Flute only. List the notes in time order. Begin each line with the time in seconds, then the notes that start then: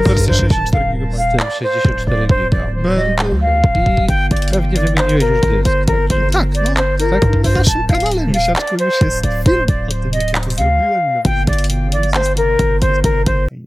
Already playing: A#4
0.28 C5
0.50 A5
0.73 F5
1.18 F5
1.40 D5
1.63 C5
2.06 D5
2.29 C5
2.52 D5
2.96 D#5
3.41 F5
4.08 G5
4.31 D5
4.76 D5
4.98 C5
5.20 A#4
5.64 C5
5.87 A#4
6.10 C5
6.55 D5
6.77 C5
6.99 A#4
7.44 C5
7.67 A5
7.89 F5
8.34 F5
8.57 D5
8.79 C5
9.23 D5
9.46 C5
9.68 D5
10.12 D#5
10.58 F5
11.25 G5
11.48 D5
11.92 D5
12.15 C5
12.37 A#4
12.81 C5
13.04 A#4
13.26 C5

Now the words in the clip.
wersję, wersję 64 GB. z tym 64 giga. Be- Mhm, Okej. I pewnie wymieniłeś już dysk, także... Tak, no ty, Tak? na naszym kanale, Hmm. Miesiaczku, już jest film o tym, jak ja to zrobiłem i nawet zainstalowałem system i w ogóle wszystko ładnie, fajnie,